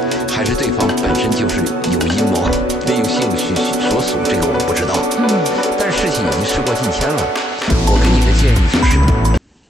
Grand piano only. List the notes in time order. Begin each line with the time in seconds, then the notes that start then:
Already playing: B3 C#4 E4 F#4 A4 B4
0.79 B3 C#4 E4 F#4 A4
1.04 B3 C#4 E4
1.08 F#4 B4
2.17 B3 C#4 D4 F#4 A4
2.41 B3 C#4 D4
2.46 F#4 B4
2.86 B3 C#4 D4 F#4 A4
3.10 B3 C#4 D4
3.15 F#4 B4
3.55 B3 C#4 D4 F#4 A4
3.79 B3 C#4 D4
3.84 F#4 B4
4.24 B3 C#4 D4 F#4 A4
4.48 B3 C#4 D4
4.53 F#4 B4
4.93 B3 C#4 D4 F#4 A4
5.17 B3 C#4 D4
5.22 F#4 B4
5.27 B3 C#4 D4 F#4 A4
5.52 B3 C#4 D4
5.56 F#4 B4
5.62 B3 C#4 D4 F#4 A4
5.86 B3 C#4 D4
5.91 F#4 B4
5.96 B3 C#4 D4 F#4 A4
6.21 B3 C#4 D4
6.26 F#4 B4
6.31 B3 C#4 D4 F#4 A4
6.48 B3 C#4 D4 F#4 A4
6.65 B3 C#4 D4 F#4 A4
6.82 B3 C#4 D4 F#4 A4
7.00 B3 C#4 D4 F#4 A4
7.17 B3 C#4 D4 F#4 A4
7.68 B3 C#4 E4 F#4 A4
7.93 B3 C#4 E4
7.98 F#4 B4
9.07 B3 C#4 E4 F#4 A4
9.31 B3 C#4 E4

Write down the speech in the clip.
还是对方本身就是有阴谋，另有心有所属？这个我们不知道。嗯，但是事情已经事过境迁了，我跟你的建议就是。